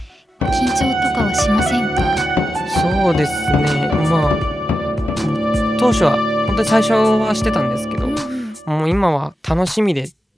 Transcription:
0.41 5.07 D2 medium
0.41 5.07 A2 medium
0.41 0.81 G5 medium
0.41 frame drum medium
0.81 1.19 F#5 medium
0.81 frame drum medium
1.19 1.38 F#5 medium
1.19 frame drum medium
1.38 1.58 D5 medium
1.38 frame drum soft
1.58 1.66 F#5 medium
1.58 frame drum medium
1.66 1.73 E5 medium
1.71 1.97 F#5 medium
1.96 2.17 G5 medium
1.96 frame drum medium
2.17 2.37 F#5 medium
2.37 2.55 F#5 medium
2.37 frame drum medium
2.55 2.74 A5 medium
2.55 frame drum soft
2.74 3.14 G5 medium
2.74 frame drum medium
3.12 3.51 F#5 medium
3.12 frame drum medium
3.51 3.90 F#5 medium
3.51 frame drum medium
3.73 frame drum soft
3.90 4.84 D5 medium
3.90 frame drum medium
4.31 frame drum medium
4.50 frame drum soft
4.69 frame drum medium
4.89 frame drum soft
5.07 8.17 D2 medium
5.07 8.17 A2 medium
5.07 8.12 D5 medium
5.07 frame drum medium

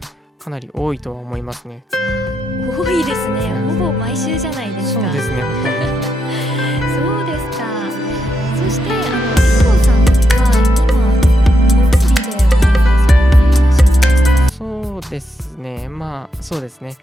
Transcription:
1.93 5.61 A2 medium
1.93 5.61 G3 medium
1.93 5.61 C4 medium
1.93 9.33 C4 medium
1.93 5.61 A4 medium
1.93 5.61 C5 medium
1.93 2.92 C5 loud
1.93 5.61 G5 medium
1.93 9.33 B5 medium
2.86 4.90 B4 medium
3.10 5.29 A4 medium
5.18 7.53 G4 medium
5.41 6.64 B4 medium
5.65 9.33 C3 medium
5.65 9.33 D4 medium
5.65 9.33 E4 medium
5.65 9.33 B4 medium
5.65 9.33 D5 medium
5.65 7.50 D5 medium
5.65 9.33 E5 medium
5.65 riser medium
6.58 6.87 C5 medium
6.81 8.86 B4 medium
8.90 10.53 A4 medium
9.13 11.49 G4 medium
9.37 9.59 A1 loud
9.37 13.05 G3 medium
9.37 13.05 A3 medium
9.37 13.05 C4 medium
9.37 10.36 C5 loud
9.37 11.21 G5 medium
9.37 14.49 B5 medium
9.37 kick loud
9.37 closed hi-hat medium
9.37 crash medium
9.37 impact medium
9.60 10.05 A1 loud
9.60 kick medium
9.84 closed hi-hat medium
10.07 11.19 A1 loud
10.07 kick loud
10.07 cross-stick medium
10.07 closed hi-hat medium
10.14 closed hi-hat medium
10.22 closed hi-hat medium
10.30 12.35 B4 medium
10.30 finger snap loud
10.30 closed hi-hat medium
10.38 closed hi-hat medium
10.45 closed hi-hat soft
10.53 12.73 A4 medium
10.53 closed hi-hat medium
10.65 closed hi-hat soft
10.76 closed hi-hat medium
10.89 cross-stick medium
11.23 11.45 A1 loud
11.23 13.07 A5 medium
11.23 kick loud
11.23 closed hi-hat medium
11.46 11.91 A1 loud
11.46 kick medium
11.70 closed hi-hat medium
11.93 12.15 A1 loud
11.93 kick loud
11.93 cross-stick medium
11.93 closed hi-hat medium
11.93 open hi-hat medium
12.00 closed hi-hat medium
12.08 closed hi-hat medium
12.16 finger snap loud
12.16 closed hi-hat medium
12.24 closed hi-hat medium
12.31 closed hi-hat soft
12.39 12.61 A1 loud
12.39 closed hi-hat medium
12.51 cross-stick loud
12.51 closed hi-hat soft
12.62 13.07 A1 loud
12.62 14.49 G4 medium
12.62 kick loud
12.62 closed hi-hat medium
12.75 cross-stick medium
12.85 14.09 B4 medium
13.09 13.31 C2 loud
13.09 14.49 C3 medium
13.09 14.49 B3 medium
13.09 14.49 D4 medium
13.09 14.49 E4 medium
13.09 14.49 D5 loud
13.09 14.49 E5 medium
13.09 kick loud
13.09 closed hi-hat medium
13.32 13.77 C2 loud
13.32 kick medium
13.56 closed hi-hat medium
13.79 14.49 C2 loud
13.79 kick loud
13.79 cross-stick medium
13.79 closed hi-hat medium
13.86 closed hi-hat medium
13.94 closed hi-hat medium
14.02 14.31 C5 medium
14.02 finger snap loud
14.02 closed hi-hat medium
14.10 closed hi-hat medium
14.17 closed hi-hat soft
14.25 14.49 B4 medium
14.25 closed hi-hat medium
14.37 closed hi-hat soft

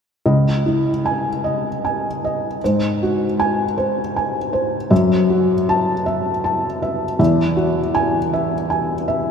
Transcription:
0.26 2.57 C#2 soft
0.26 0.89 D#5 soft
0.66 1.28 E4 soft
1.05 1.67 G#5 medium
1.44 2.06 D#5 soft
1.85 2.46 G#5 soft
2.25 2.62 D#5 soft
2.64 4.89 G#2 medium
2.64 3.24 C5 soft
3.03 3.63 F#4 soft
3.40 4.00 G#5 medium
3.78 4.38 C5 soft
4.16 4.76 G#5 soft
4.53 4.91 C5 soft
4.90 7.16 F#2 medium
4.90 5.53 E5 soft
5.30 5.91 F#4 soft
5.69 6.29 A5 medium
6.06 6.66 E5 soft
6.44 7.05 A5 soft
6.82 7.18 E5 soft
7.19 9.31 E2 medium
7.19 7.79 E5 medium
7.57 8.16 F#4 medium
7.95 8.54 G#5 medium
8.33 8.93 E5 soft
8.70 9.31 G#5 medium
9.08 9.31 E5 soft

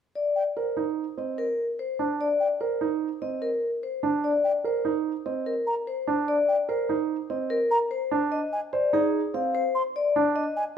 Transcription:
0.15 0.42 D5 medium
0.36 0.43 G5 soft
0.57 0.83 A#4 soft
0.57 0.83 C5 soft
0.77 1.03 D#4 medium
1.18 1.44 C4 soft
1.18 1.44 D#5 soft
1.38 1.65 A#4 medium
1.79 2.06 C5 medium
1.99 2.26 D4 medium
2.21 2.47 D5 medium
2.40 2.48 G5 soft
2.61 2.87 A#4 soft
2.61 2.87 C5 soft
2.81 3.07 D#4 medium
3.22 3.48 C4 soft
3.22 3.48 D#5 medium
3.42 3.69 A#4 medium
3.83 4.10 C5 soft
4.03 4.30 D4 medium
4.24 4.50 D5 medium
4.44 4.52 G5 medium
4.64 4.91 A#4 soft
4.64 4.91 C5 medium
4.85 5.11 D#4 medium
5.26 5.52 C4 soft
5.26 5.52 D#5 medium
5.46 5.73 A#4 medium
5.67 5.74 A#5 medium
5.87 6.14 C5 medium
6.07 6.34 D4 medium
6.28 6.55 D5 medium
6.48 6.56 G5 medium
6.69 6.95 A#4 medium
6.69 6.95 C5 medium
6.89 7.16 D#4 medium
7.30 7.56 C4 medium
7.30 7.56 D#5 medium
7.50 7.77 A#4 medium
7.71 7.79 A#5 medium
7.91 8.18 C5 medium
8.11 8.38 D4 medium
8.32 8.58 D#5 medium
8.53 8.60 G#5 medium
8.73 8.99 C5 medium
8.73 8.99 D5 medium
8.93 9.20 D#4 medium
8.93 9.20 G#4 medium
9.34 9.61 C4 medium
9.34 9.61 F5 medium
9.55 9.81 C5 medium
9.75 9.83 C6 medium
9.96 10.22 D5 medium
10.16 10.42 D4 medium
10.36 10.62 D#5 medium
10.56 10.64 G#5 medium

